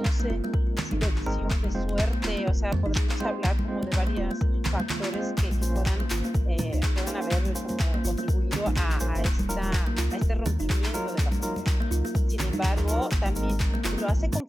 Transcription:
Already playing: G#3 C4 D#4 A#4
0.05 kick, clap
0.20 A#3, muted conga
0.29 F#1 F4
0.44 A#3, muted conga
0.54 A#4, kick, high conga
0.77 C4, clap, muted conga, low conga
0.91 G#1 D#4, high conga
1.02 G#4, kick, clap, muted conga, low conga
1.16 clap
1.26 G#1 G#3 C4 D#4 A#4, muted conga
1.40 F#1
1.50 F1 A#3, kick, clap, muted conga
1.64 high conga
1.75 G#3 C4 F4 C5
1.89 muted conga, high conga
1.99 kick, clap
2.13 A#3, muted conga
2.23 D#1 F4, clap
2.37 A#3, muted conga
2.47 F1 A#4, kick
2.72 F2 C4, muted conga, high conga, low conga
2.86 G#1 D#4
2.96 G#4, kick, clap, muted conga
3.09 clap
3.20 G#3 C4 F4 C5, muted conga
3.44 A#3, kick, clap, muted conga, low conga
3.59 high conga
3.68 G#3 C4 F4 C5
3.83 muted conga, high conga
3.93 kick, clap
4.07 A#3, muted conga
4.16 D#1 F4, high conga
4.31 A#3, muted conga
4.41 A#4, kick, high conga
4.65 C2 C4, clap, muted conga, low conga
4.79 A#3, high conga
4.89 F4, clap, muted conga, low conga
5.03 F4, clap
5.13 G#3 C4 F4 C5, muted conga
5.38 A#1 A#3, kick, clap, muted conga, shaker
5.51 high conga, shaker
5.62 A#3 C#4 F4 C5, shaker
5.76 muted conga, high conga, shaker
5.86 kick, clap, shaker
6.00 A#3, muted conga
6.10 G#1 F4, clap, shaker
6.24 A#3, muted conga, shaker
6.34 A#1 A#4, kick, shaker
6.59 A#2 C#4, muted conga, high conga, low conga, shaker
6.73 C#2 D#4, shaker
6.83 G#4, kick, clap, muted conga, shaker
6.97 clap, shaker
7.07 A#3 C#4 F4 C5, muted conga, shaker
7.22 shaker
7.31 A#3, kick, clap, muted conga, low conga, shaker
7.45 high conga, shaker
7.55 A#3 C#4 F4 C5, shaker
7.68 muted conga, high conga, shaker
7.80 kick, clap, shaker
7.94 A#3, muted conga
8.04 G#1 F4, shaker
8.17 A#3, muted conga, shaker
8.28 A#4, kick, high conga, shaker
8.52 C#4, clap, muted conga, low conga, shaker
8.66 A#1 D#4, high conga, shaker
8.76 G#4, kick, clap, muted conga, low conga, shaker
8.90 clap, shaker
9.00 A#1 A#3 C#4 F4 C5, muted conga, shaker
9.14 G#1, shaker
9.25 D#1 A#3, kick, clap, muted conga, shaker
9.39 high conga, shaker
9.49 F#3 D#4 F4 A#4, shaker
9.62 muted conga, high conga, shaker
9.73 kick, clap, shaker
9.86 A#3, muted conga
9.97 C#2 F4, clap, shaker
10.10 A#3, muted conga, shaker
10.21 D#1 A#4, kick, shaker
10.46 D#2 C#4, muted conga, high conga, low conga, shaker
10.60 F#1 D#4, shaker
10.70 G#4, kick, clap, muted conga, shaker
10.84 clap, shaker
10.94 F#3 D#4 F4 A#4, muted conga, shaker
11.08 shaker
11.18 A#3, kick, clap, muted conga, low conga, shaker
11.32 high conga, shaker
11.42 F#3 D#4 F4 A#4, shaker
11.56 muted conga, high conga, shaker
11.66 kick, clap, shaker
11.80 A#3, muted conga
11.91 C#2 F4, shaker
12.05 A#3, muted conga, shaker
12.15 A#4, kick, high conga, shaker
12.30 shaker
12.39 A#1 C#4, clap, muted conga, low conga, shaker
12.53 D#4, high conga, shaker
12.63 G#4, kick, clap, muted conga, low conga, shaker
12.77 D#2 F#3 D#4 F4 A#4, clap, shaker
12.87 C#2 F#3 D#4 F4 A#4, muted conga, shaker
13.02 shaker
13.11 G#1 A#3, kick, clap, muted conga, shaker
13.25 high conga, shaker
13.36 G#3 C4 D#4 A#4, shaker
13.50 muted conga, high conga, shaker
13.60 kick, clap, shaker
13.74 A#3, muted conga
13.84 F#1 F4, clap, shaker
13.98 A#3, muted conga, shaker
14.08 G#1 A#4, kick, shaker
14.32 G#2 C4, muted conga, high conga, low conga, shaker

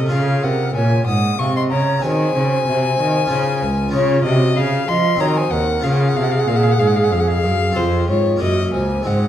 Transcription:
Already playing: C3 A4
0.06 C#4 F4 G#4
0.11 C#3 G#4 F5
0.42 C3 A#4 F#5
0.75 A#2 C#5 G#5
1.07 G#2 F#5 D#6
1.39 C3 F5 C#6
1.55 D#5 C6
1.71 C#3 C#5 A#5
1.99 C4 F#4 G#4 G#5
2.03 D#3 C5
2.36 C#3
2.67 C3
2.99 D#3
3.26 C#4 F4 G#4
3.30 C#3
3.62 C#2
3.89 C#4 F4 G#4 C#5
3.93 C#3 F4
4.24 C3 F#4 D#5
4.56 C#3 G#4 F5
4.88 F3 D#5 C6
5.16 C4 D#4 F#4
5.20 D#3 C#5 A#5
5.37 C5 G#5
5.51 D#2 A#4 F#5
5.80 C#4 F4 G#4
5.84 C#3 G#4 F5
5.92 F#5
6.00 F5
6.09 F#5
6.16 C3 F5
6.23 F#5
6.31 F5
6.39 F#5
6.48 A#2 F5
6.56 F#5
6.63 F5
6.72 F#5
6.79 G#2 F5
6.88 F#5
6.96 F5
7.04 F#5
7.12 F2 F5
7.20 F#5
7.28 F5
7.43 F#2
7.71 C4 F4 G#4
7.76 F2 F4 C5
8.09 G#2 F4 C#5
8.36 A#3 C#4 F#4
8.41 F#2 F#4 D#5
8.73 C#2 C5 G#5
9.02 G#3 C4 D#4 C5
9.06 G#2 F#5

